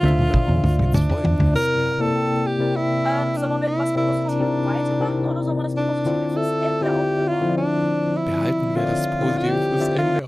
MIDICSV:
0, 0, Header, 1, 6, 480
1, 0, Start_track
1, 0, Tempo, 601202
1, 1234, Time_signature, 4, 2, 24, 8
1, 8137, End_track
2, 0, Start_track
2, 0, Title_t, "Vibraphone"
2, 0, Program_c, 0, 11
2, 270, Note_on_c, 0, 74, 54
2, 1366, Note_off_c, 0, 74, 0
2, 1716, Note_on_c, 0, 79, 51
2, 2810, Note_off_c, 0, 79, 0
2, 3395, Note_on_c, 0, 82, 76
2, 4489, Note_off_c, 0, 82, 0
2, 5073, Note_on_c, 0, 76, 51
2, 6166, Note_off_c, 0, 76, 0
2, 8137, End_track
3, 0, Start_track
3, 0, Title_t, "Tenor saxophone"
3, 0, Program_c, 1, 66
3, 0, Note_on_c, 1, 65, 105
3, 722, Note_off_c, 1, 65, 0
3, 755, Note_on_c, 1, 62, 81
3, 1203, Note_off_c, 1, 62, 0
3, 1241, Note_on_c, 1, 70, 109
3, 1608, Note_on_c, 1, 69, 97
3, 1620, Note_off_c, 1, 70, 0
3, 1968, Note_on_c, 1, 67, 89
3, 1980, Note_off_c, 1, 69, 0
3, 2204, Note_on_c, 1, 64, 101
3, 2216, Note_off_c, 1, 67, 0
3, 2687, Note_on_c, 1, 62, 84
3, 2699, Note_off_c, 1, 64, 0
3, 2929, Note_on_c, 1, 64, 85
3, 2941, Note_off_c, 1, 62, 0
3, 3164, Note_off_c, 1, 64, 0
3, 3169, Note_on_c, 1, 64, 87
3, 3421, Note_on_c, 1, 62, 85
3, 3433, Note_off_c, 1, 64, 0
3, 4370, Note_off_c, 1, 62, 0
3, 4607, Note_on_c, 1, 62, 78
3, 5084, Note_on_c, 1, 69, 89
3, 5096, Note_off_c, 1, 62, 0
3, 5448, Note_on_c, 1, 67, 86
3, 5460, Note_off_c, 1, 69, 0
3, 5811, Note_on_c, 1, 65, 87
3, 5823, Note_off_c, 1, 67, 0
3, 6041, Note_off_c, 1, 65, 0
3, 6046, Note_on_c, 1, 62, 94
3, 6518, Note_on_c, 1, 64, 88
3, 6530, Note_off_c, 1, 62, 0
3, 6997, Note_on_c, 1, 65, 92
3, 7009, Note_off_c, 1, 64, 0
3, 7487, Note_on_c, 1, 67, 100
3, 7498, Note_off_c, 1, 65, 0
3, 7959, Note_off_c, 1, 67, 0
3, 7972, Note_on_c, 1, 65, 103
3, 8137, Note_off_c, 1, 65, 0
3, 8137, End_track
4, 0, Start_track
4, 0, Title_t, "Tine electric piano"
4, 0, Program_c, 2, 4
4, 0, Control_c, 2, 64, 127
4, 0, Note_on_c, 2, 50, 66
4, 0, Note_on_c, 2, 62, 61
4, 0, Note_on_c, 2, 64, 49
4, 0, Note_on_c, 2, 65, 62
4, 0, Note_on_c, 2, 72, 60
4, 0, Note_on_c, 2, 76, 74
4, 24, Note_off_c, 2, 50, 0
4, 24, Note_on_c, 2, 50, 81
4, 28, Note_off_c, 2, 62, 0
4, 28, Note_on_c, 2, 62, 72
4, 30, Note_off_c, 2, 65, 0
4, 30, Note_on_c, 2, 65, 74
4, 36, Note_off_c, 2, 72, 0
4, 36, Note_on_c, 2, 72, 75
4, 42, Note_off_c, 2, 76, 0
4, 42, Note_on_c, 2, 76, 91
4, 929, Note_off_c, 2, 50, 0
4, 931, Note_off_c, 2, 62, 0
4, 932, Note_off_c, 2, 65, 0
4, 934, Note_off_c, 2, 72, 0
4, 938, Note_off_c, 2, 76, 0
4, 1230, Note_on_c, 2, 48, 73
4, 1233, Note_on_c, 2, 60, 61
4, 1237, Note_off_c, 2, 64, 0
4, 1237, Note_on_c, 2, 64, 66
4, 1242, Note_on_c, 2, 70, 65
4, 1245, Control_c, 2, 64, 0
4, 1247, Note_on_c, 2, 73, 60
4, 1293, Note_off_c, 2, 73, 0
4, 1404, Control_c, 2, 64, 127
4, 1570, Note_off_c, 2, 48, 0
4, 1572, Note_off_c, 2, 60, 0
4, 1573, Note_off_c, 2, 64, 0
4, 1576, Note_off_c, 2, 70, 0
4, 1581, Note_on_c, 2, 48, 71
4, 1588, Note_on_c, 2, 60, 61
4, 1592, Note_on_c, 2, 64, 65
4, 1596, Note_on_c, 2, 58, 66
4, 1604, Note_on_c, 2, 74, 79
4, 2039, Note_off_c, 2, 48, 0
4, 2042, Note_off_c, 2, 60, 0
4, 2044, Note_off_c, 2, 64, 0
4, 2046, Note_off_c, 2, 58, 0
4, 2050, Note_off_c, 2, 74, 0
4, 2066, Note_on_c, 2, 48, 70
4, 2072, Note_on_c, 2, 60, 62
4, 2077, Note_on_c, 2, 64, 60
4, 2079, Note_on_c, 2, 70, 62
4, 2085, Note_on_c, 2, 74, 75
4, 2971, Note_off_c, 2, 48, 0
4, 2974, Note_off_c, 2, 60, 0
4, 2977, Note_off_c, 2, 64, 0
4, 2978, Note_off_c, 2, 70, 0
4, 2981, Note_off_c, 2, 74, 0
4, 3152, Note_on_c, 2, 48, 70
4, 3154, Note_on_c, 2, 60, 69
4, 3159, Note_on_c, 2, 64, 66
4, 3164, Note_on_c, 2, 70, 67
4, 3167, Note_on_c, 2, 74, 76
4, 3492, Note_off_c, 2, 48, 0
4, 3494, Note_off_c, 2, 60, 0
4, 3496, Note_off_c, 2, 64, 0
4, 3498, Note_off_c, 2, 70, 0
4, 3500, Note_off_c, 2, 74, 0
4, 3516, Note_on_c, 2, 48, 70
4, 3516, Note_on_c, 2, 60, 62
4, 3524, Note_on_c, 2, 63, 54
4, 3530, Note_on_c, 2, 70, 68
4, 3533, Note_on_c, 2, 74, 78
4, 3573, Note_off_c, 2, 63, 0
4, 3575, Note_on_c, 2, 64, 68
4, 3967, Note_off_c, 2, 48, 0
4, 3967, Note_off_c, 2, 60, 0
4, 3974, Note_off_c, 2, 70, 0
4, 3975, Note_off_c, 2, 74, 0
4, 3992, Note_on_c, 2, 48, 79
4, 3996, Note_off_c, 2, 64, 0
4, 3998, Note_on_c, 2, 60, 78
4, 4002, Note_on_c, 2, 63, 59
4, 4007, Note_on_c, 2, 70, 71
4, 4011, Note_on_c, 2, 74, 89
4, 4053, Note_off_c, 2, 63, 0
4, 4054, Note_on_c, 2, 64, 72
4, 4829, Note_off_c, 2, 60, 0
4, 4830, Note_off_c, 2, 64, 0
4, 4832, Note_on_c, 2, 50, 77
4, 4835, Note_off_c, 2, 48, 0
4, 4839, Note_on_c, 2, 60, 73
4, 4839, Note_on_c, 2, 64, 71
4, 4840, Note_off_c, 2, 74, 0
4, 4842, Note_on_c, 2, 65, 70
4, 4843, Note_off_c, 2, 70, 0
4, 4849, Control_c, 2, 64, 0
4, 4850, Note_on_c, 2, 74, 81
4, 5011, Control_c, 2, 64, 127
4, 5396, Note_off_c, 2, 50, 0
4, 5400, Note_off_c, 2, 60, 0
4, 5400, Note_off_c, 2, 64, 0
4, 5401, Note_off_c, 2, 65, 0
4, 5405, Note_off_c, 2, 74, 0
4, 5437, Note_on_c, 2, 50, 72
4, 5438, Note_on_c, 2, 60, 70
4, 5448, Note_on_c, 2, 64, 69
4, 5451, Note_on_c, 2, 65, 68
4, 5451, Note_on_c, 2, 74, 83
4, 5886, Note_off_c, 2, 50, 0
4, 5887, Note_off_c, 2, 60, 0
4, 5892, Note_off_c, 2, 64, 0
4, 5893, Note_off_c, 2, 65, 0
4, 5893, Note_off_c, 2, 74, 0
4, 5917, Note_on_c, 2, 50, 71
4, 5919, Note_on_c, 2, 60, 67
4, 5925, Note_on_c, 2, 64, 67
4, 5931, Note_on_c, 2, 53, 63
4, 5932, Note_on_c, 2, 72, 61
4, 5977, Note_off_c, 2, 72, 0
4, 5983, Note_on_c, 2, 74, 76
4, 6814, Note_off_c, 2, 50, 0
4, 6815, Note_off_c, 2, 60, 0
4, 6818, Note_off_c, 2, 64, 0
4, 6820, Note_off_c, 2, 53, 0
4, 6847, Note_off_c, 2, 74, 0
4, 6992, Note_on_c, 2, 50, 76
4, 6997, Note_on_c, 2, 60, 66
4, 7004, Note_on_c, 2, 76, 66
4, 7007, Note_on_c, 2, 65, 70
4, 7012, Note_on_c, 2, 73, 64
4, 7056, Note_off_c, 2, 73, 0
4, 7064, Note_on_c, 2, 74, 81
4, 7330, Note_off_c, 2, 50, 0
4, 7332, Note_off_c, 2, 60, 0
4, 7335, Note_off_c, 2, 76, 0
4, 7337, Note_off_c, 2, 65, 0
4, 7349, Note_on_c, 2, 50, 78
4, 7352, Note_on_c, 2, 60, 67
4, 7361, Note_on_c, 2, 64, 67
4, 7363, Note_on_c, 2, 65, 62
4, 7365, Note_off_c, 2, 74, 0
4, 7370, Note_on_c, 2, 72, 61
4, 7414, Note_off_c, 2, 72, 0
4, 7421, Note_on_c, 2, 74, 81
4, 7799, Note_off_c, 2, 50, 0
4, 7801, Note_off_c, 2, 60, 0
4, 7805, Note_off_c, 2, 64, 0
4, 7806, Note_off_c, 2, 65, 0
4, 7820, Note_on_c, 2, 50, 67
4, 7827, Note_off_c, 2, 74, 0
4, 7827, Note_on_c, 2, 60, 61
4, 7831, Note_on_c, 2, 76, 62
4, 7836, Note_on_c, 2, 65, 63
4, 7837, Note_on_c, 2, 74, 75
4, 8137, Note_off_c, 2, 50, 0
4, 8137, Note_off_c, 2, 60, 0
4, 8137, Note_off_c, 2, 65, 0
4, 8137, Note_off_c, 2, 74, 0
4, 8137, Note_off_c, 2, 76, 0
4, 8137, End_track
5, 0, Start_track
5, 0, Title_t, "Fingered electric bass"
5, 0, Program_c, 3, 33
5, 24, Note_on_c, 3, 38, 86
5, 222, Note_off_c, 3, 38, 0
5, 385, Note_on_c, 3, 40, 80
5, 486, Note_off_c, 3, 40, 0
5, 506, Note_on_c, 3, 38, 82
5, 606, Note_off_c, 3, 38, 0
5, 625, Note_on_c, 3, 36, 75
5, 726, Note_off_c, 3, 36, 0
5, 743, Note_on_c, 3, 38, 81
5, 845, Note_off_c, 3, 38, 0
5, 991, Note_on_c, 3, 40, 71
5, 1090, Note_off_c, 3, 40, 0
5, 1112, Note_on_c, 3, 38, 79
5, 1210, Note_off_c, 3, 38, 0
5, 8137, End_track
6, 0, Start_track
6, 0, Title_t, "Drums"
6, 28, Note_on_c, 9, 48, 74
6, 108, Note_off_c, 9, 48, 0
6, 148, Note_on_c, 9, 47, 62
6, 228, Note_off_c, 9, 47, 0
6, 268, Note_on_c, 9, 47, 72
6, 270, Note_on_c, 9, 36, 79
6, 348, Note_off_c, 9, 47, 0
6, 350, Note_off_c, 9, 36, 0
6, 388, Note_on_c, 9, 47, 69
6, 468, Note_off_c, 9, 47, 0
6, 508, Note_on_c, 9, 45, 78
6, 588, Note_off_c, 9, 45, 0
6, 632, Note_on_c, 9, 45, 69
6, 712, Note_off_c, 9, 45, 0
6, 753, Note_on_c, 9, 45, 90
6, 833, Note_off_c, 9, 45, 0
6, 875, Note_on_c, 9, 43, 74
6, 955, Note_off_c, 9, 43, 0
6, 995, Note_on_c, 9, 43, 95
6, 1075, Note_off_c, 9, 43, 0
6, 1117, Note_on_c, 9, 43, 82
6, 1197, Note_off_c, 9, 43, 0
6, 8137, End_track
0, 0, End_of_file